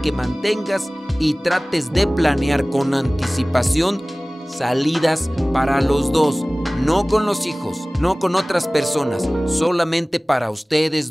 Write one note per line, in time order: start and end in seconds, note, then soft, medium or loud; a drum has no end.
0.00 0.30 B1 medium
0.00 1.89 G3 medium
0.00 1.90 C4 medium
0.00 1.91 D4 medium
0.00 1.92 E4 medium
0.00 1.93 B4 medium
0.00 5.77 B4 medium
0.00 1.92 E5 medium
0.00 1.92 B5 medium
0.00 1.92 D6 medium
0.23 closed hi-hat medium
0.66 closed hi-hat medium
1.09 kick loud
1.09 closed hi-hat medium
1.51 clap loud
1.51 closed hi-hat medium
1.91 2.01 D#3 medium
1.91 5.33 C4 medium
1.95 2.62 C#2 loud
1.95 5.35 F3 medium
1.95 5.34 C#4 medium
1.95 5.35 D#4 medium
1.95 5.77 D#5 medium
1.95 5.77 F5 medium
1.95 5.77 C#6 medium
1.95 kick loud
1.95 closed hi-hat medium
2.00 5.36 G#4 medium
2.38 closed hi-hat medium
2.81 closed hi-hat medium
3.05 3.73 F2 medium
3.05 kick medium
3.23 clap loud
3.23 closed hi-hat medium
3.66 kick loud
3.66 closed hi-hat medium
4.09 closed hi-hat medium
4.53 closed hi-hat medium
4.94 clap loud
4.94 closed hi-hat medium
5.20 5.34 D#2 medium
5.36 5.72 A1 medium
5.36 5.76 F3 medium
5.36 5.80 C4 medium
5.36 5.81 C#4 medium
5.36 5.82 D#4 medium
5.36 kick medium
5.36 closed hi-hat medium
5.40 5.82 G4 medium
5.77 6.14 A#1 loud
5.77 9.18 F3 medium
5.77 9.19 A#3 medium
5.77 9.20 A#3 medium
5.77 9.20 D5 medium
5.77 9.20 A5 medium
5.77 9.20 C6 medium
5.77 kick loud
5.77 closed hi-hat medium
5.81 9.20 C4 medium
5.81 9.21 D4 medium
5.86 8.37 A4 medium
6.24 closed hi-hat medium
6.48 7.16 A1 medium
6.66 clap loud
6.66 closed hi-hat medium
7.09 closed hi-hat medium
7.51 closed hi-hat medium
7.95 kick loud
7.95 closed hi-hat medium
8.37 clap loud
8.37 closed hi-hat medium
8.63 8.80 A#4 medium
8.63 8.80 E5 medium
8.80 9.05 A4 medium
8.80 9.04 D5 medium
8.80 closed hi-hat medium
9.06 9.47 F4 medium
9.06 9.33 A#4 medium
9.19 9.67 F#3 medium
9.19 9.67 B3 medium
9.24 9.57 B1 loud
9.24 9.67 B3 medium
9.24 9.67 C#4 medium
9.24 9.67 D#4 medium
9.24 9.67 D#5 medium
9.24 9.67 A#5 medium
9.24 9.67 C#6 medium
9.24 closed hi-hat medium
9.28 9.33 G#4 medium
9.35 9.67 A#4 medium